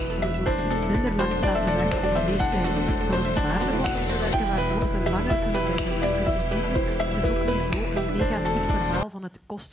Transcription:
0.00 0.44 E1 medium
0.00 0.46 E3 medium
0.00 0.46 B3 medium
0.00 0.49 E4 loud
0.00 0.46 G4 medium
0.00 0.46 B4 medium
0.00 0.48 B4 loud
0.00 0.49 B4 loud
0.00 0.22 E5 loud
0.10 0.15 A4 medium
0.22 0.30 G4 medium
0.22 0.45 E5 loud
0.22 shaker medium
0.34 0.42 E5 medium
0.46 4.31 E1 medium
0.46 4.34 D3 medium
0.46 0.69 D4 loud
0.46 0.54 E4 medium
0.46 1.46 C5 loud
0.46 kick loud
0.46 shaker medium
0.58 0.66 F#4 medium
0.58 shaker soft
0.70 4.34 A3 medium
0.70 0.82 B3 medium
0.70 0.94 A4 loud
0.70 shaker medium
0.82 0.91 E4 medium
0.94 1.18 D4 medium
0.94 1.00 E4 medium
0.94 kick loud
0.94 shaker medium
1.07 1.18 B4 medium
1.11 5.13 F#3 medium
1.19 1.30 F#4 medium
1.19 1.33 C5 loud
1.19 shaker medium
1.31 1.36 D4 medium
1.31 4.34 C5 medium
1.43 1.66 D4 loud
1.43 1.48 E4 medium
1.43 1.55 D5 loud
1.43 kick loud
1.43 shaker medium
1.55 1.60 A4 medium
1.55 1.68 E5 medium
1.67 1.75 F#4 medium
1.67 1.91 A4 loud
1.67 1.92 D5 medium
1.67 shaker medium
1.79 1.88 E5 medium
1.91 2.15 D4 medium
1.91 2.00 E4 medium
1.91 2.04 C5 loud
1.91 finger snap medium
1.91 kick loud
1.91 shaker medium
2.03 2.12 F#4 medium
2.03 2.15 D5 medium
2.15 2.27 B3 medium
2.15 2.39 C5 medium
2.15 2.41 E5 loud
2.15 shaker medium
2.28 2.36 E4 medium
2.39 2.63 D4 medium
2.39 2.45 E4 medium
2.39 3.82 F#5 loud
2.39 kick loud
2.39 shaker medium
2.52 2.64 B4 medium
2.52 shaker soft
2.64 2.76 F#4 loud
2.64 2.78 A4 medium
2.64 shaker medium
2.76 2.81 D4 medium
2.88 3.11 D4 medium
2.88 2.93 E4 medium
2.88 kick loud
2.88 shaker soft
3.01 3.05 A4 medium
3.13 3.21 F#4 medium
3.13 3.36 C5 loud
3.13 shaker medium
3.25 3.33 E5 medium
3.37 3.60 D4 loud
3.37 3.45 E4 medium
3.37 kick loud
3.37 reverse cymbal medium
3.37 shaker medium
3.49 3.57 F#4 medium
3.61 3.73 B3 medium
3.61 3.75 F#4 medium
3.61 shaker medium
3.73 3.81 E4 medium
3.84 3.90 E4 medium
3.84 4.08 F#4 medium
3.84 4.34 F#5 loud
3.84 finger snap medium
3.84 kick loud
3.84 shaker medium
3.97 4.09 B4 medium
4.09 4.21 F#4 loud
4.09 4.23 C5 medium
4.09 shaker medium
4.22 4.26 D4 medium
4.32 8.18 E1 medium
4.32 8.21 B2 medium
4.32 4.57 E4 loud
4.32 4.42 E4 medium
4.32 5.33 G5 loud
4.32 kick loud
4.32 crash medium
4.32 shaker medium
4.38 8.21 G3 medium
4.46 4.54 G4 medium
4.46 shaker medium
4.57 4.69 B3 medium
4.57 4.81 B4 loud
4.57 shaker medium
4.70 4.78 E4 medium
4.82 4.87 E4 medium
4.82 5.05 E4 medium
4.82 kick loud
4.82 shaker medium
4.87 8.86 E4 medium
4.94 5.06 B4 medium
5.03 8.21 G4 medium
5.03 5.18 G4 medium
5.03 5.20 E5 loud
5.03 shaker medium
5.18 5.23 D4 medium
5.29 5.35 E4 medium
5.29 5.53 E4 loud
5.29 6.05 E5 loud
5.29 kick loud
5.29 shaker medium
5.42 5.47 A4 medium
5.54 5.63 G4 medium
5.54 5.78 B4 loud
5.54 shaker medium
5.67 5.75 E5 medium
5.78 6.02 E4 medium
5.78 5.87 E4 medium
5.78 finger snap medium
5.78 kick loud
5.78 shaker medium
5.91 5.99 G4 medium
6.02 6.14 B3 medium
6.02 6.27 D5 medium
6.02 6.26 E5 medium
6.02 shaker medium
6.15 6.23 E4 medium
6.26 6.32 E4 medium
6.26 6.50 E4 medium
6.26 6.77 E5 loud
6.26 kick loud
6.26 shaker medium
6.39 6.51 B4 medium
6.39 shaker soft
6.51 6.63 G4 medium
6.51 6.65 B4 medium
6.51 shaker medium
6.63 6.68 D4 medium
6.74 6.80 E4 medium
6.74 6.98 E4 medium
6.74 7.25 C5 medium
6.74 kick loud
6.74 shaker medium
6.87 6.92 A4 medium
6.99 7.08 G4 medium
6.99 7.23 E5 loud
6.99 shaker medium
7.11 7.20 E5 medium
7.23 7.32 E4 medium
7.23 7.47 E4 loud
7.23 7.46 B4 medium
7.23 kick loud
7.23 shaker medium
7.36 7.44 G4 medium
7.47 7.60 B3 medium
7.47 7.93 B4 medium
7.47 7.71 B4 loud
7.47 shaker medium
7.60 7.68 E4 medium
7.72 7.77 E4 medium
7.72 7.96 E4 medium
7.72 finger snap medium
7.72 kick loud
7.72 shaker medium
7.84 7.96 B4 medium
7.96 8.08 G4 loud
7.96 8.10 E5 loud
7.96 shaker medium
8.08 8.13 D4 medium
8.19 9.03 E1 medium
8.19 9.03 D3 medium
8.19 8.44 D4 loud
8.19 8.25 E4 medium
8.19 9.03 C5 loud
8.19 kick loud
8.19 shaker medium
8.33 9.03 A3 medium
8.33 8.38 A4 medium
8.33 shaker soft
8.41 9.03 F#4 medium
8.41 8.53 F#4 medium
8.41 shaker medium
8.45 8.68 A4 loud
8.57 8.65 E5 medium
8.66 8.92 D4 loud
8.66 8.77 E4 medium
8.66 9.03 C5 medium
8.66 kick loud
8.70 shaker medium
8.81 8.89 F#4 medium
8.93 9.03 B3 medium
8.93 9.03 C5 medium
8.93 shaker medium

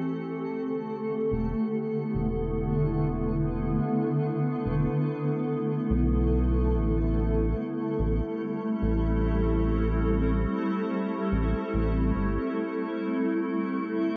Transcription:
0.00 14.17 A3 medium
0.00 1.78 G4 medium
0.00 14.17 A4 medium
0.07 6.74 D3 medium
0.40 6.74 B3 medium
0.69 14.17 E4 medium
1.32 1.54 E1 loud
2.15 3.79 E1 medium
4.66 4.87 E1 loud
5.90 6.75 B1 medium
6.74 7.54 A1 medium
6.74 13.41 G3 medium
7.40 13.41 C4 medium
7.99 8.21 A1 loud
8.82 10.46 A1 medium
11.32 11.54 A1 loud
11.74 12.12 A1 loud
12.16 12.37 G1 medium
13.41 14.17 D3 medium

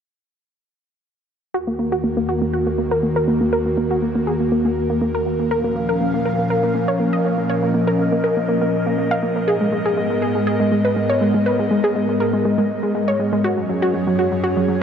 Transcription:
1.54 5.47 D#2 medium
1.54 5.47 D#3 medium
1.54 5.47 A#3 medium
1.54 5.47 F#4 medium
1.54 1.63 F#4 medium
1.54 13.40 A#4 medium
1.67 1.75 A#3 medium
1.79 1.88 A#3 medium
1.92 2.00 F#4 medium
2.04 2.13 A#3 medium
2.17 2.25 A#3 medium
2.29 2.38 F#4 medium
2.42 2.50 A#3 medium
2.53 2.62 F#4 medium
2.66 2.75 A#3 medium
2.78 2.87 A#3 medium
2.91 2.99 A#4 medium
3.03 3.12 A#3 medium
3.16 3.24 A#4 medium
3.28 3.37 A#3 medium
3.41 3.49 A#3 medium
3.53 3.62 A#4 medium
3.66 3.74 A#3 medium
3.78 3.87 A#3 medium
3.91 3.99 F#4 medium
4.02 4.11 A#3 medium
4.15 4.23 A#3 medium
4.27 4.36 G#4 medium
4.40 4.48 A#3 medium
4.52 4.61 A#3 medium
4.65 4.73 A#3 medium
4.90 4.98 A#3 medium
5.02 5.11 A#3 medium
5.15 5.23 A#4 medium
5.26 5.35 A#3 medium
5.39 5.47 A#3 medium
5.51 9.44 A#2 medium
5.51 9.44 F3 medium
5.51 9.44 C#4 medium
5.51 5.60 A#4 medium
5.51 7.47 F5 medium
5.64 5.72 A#3 medium
5.76 5.85 A#3 medium
5.89 5.97 A#4 medium
6.01 6.10 A#3 medium
6.14 6.22 A#3 medium
6.25 6.34 A#4 medium
6.39 6.47 A#3 medium
6.50 6.59 A#4 medium
6.63 6.71 A#3 medium
6.75 6.84 A#3 medium
6.88 6.96 C#5 medium
7.00 7.09 A#3 medium
7.13 7.21 D#5 medium
7.25 7.34 A#3 medium
7.38 7.46 A#3 medium
7.49 7.58 C#5 medium
7.49 13.40 D#5 medium
7.63 7.71 A#3 medium
7.74 7.83 A#3 medium
7.87 7.95 A#4 medium
7.99 8.08 A#3 medium
8.12 8.20 A#3 medium
8.24 8.33 A#4 medium
8.37 8.45 A#3 medium
8.49 8.58 A#3 medium
8.62 8.70 A#3 medium
8.86 8.95 A#3 medium
8.98 9.07 A#3 medium
9.11 9.19 F5 medium
9.23 9.32 A#3 medium
9.36 9.44 A#3 medium
9.48 13.40 G#2 medium
9.48 13.40 G#3 medium
9.48 13.40 B3 medium
9.48 9.57 G#4 medium
9.61 9.69 G#3 medium
9.72 9.82 G#3 medium
9.86 9.94 G#4 medium
9.97 10.06 G#3 medium
10.10 10.18 G#3 medium
10.22 10.31 G#4 medium
10.35 10.43 G#3 medium
10.47 10.56 G#4 medium
10.60 10.68 G#3 medium
10.72 10.81 G#3 medium
10.85 10.93 B4 medium
10.96 11.05 G#3 medium
11.10 11.18 C#5 medium
11.21 11.30 G#3 medium
11.34 11.42 G#3 medium
11.46 11.55 B4 medium
11.59 11.67 G#3 medium
11.71 11.80 G#3 medium
11.84 11.92 G#4 medium
11.96 12.05 G#3 medium
12.09 12.17 G#3 medium
12.20 12.29 A#4 medium
12.33 12.42 G#3 medium
12.45 12.54 G#3 medium
12.58 12.66 G#3 medium
12.83 12.91 G#3 medium
12.95 13.04 G#3 medium
13.08 13.16 C#5 medium
13.20 13.29 G#3 medium
13.33 13.41 G#3 medium
13.44 14.82 F#2 medium
13.44 14.82 F#3 medium
13.44 14.82 C#4 medium
13.44 13.53 F#4 medium
13.44 14.82 G#4 medium
13.44 14.82 C#5 medium
13.57 13.66 F#3 medium
13.69 13.78 F#3 medium
13.82 13.90 F#4 medium
13.94 14.03 F#3 medium
14.07 14.15 F#3 medium
14.19 14.28 F#4 medium
14.32 14.40 F#3 medium
14.44 14.53 F#4 medium
14.57 14.65 F#3 medium
14.68 14.77 F#3 medium

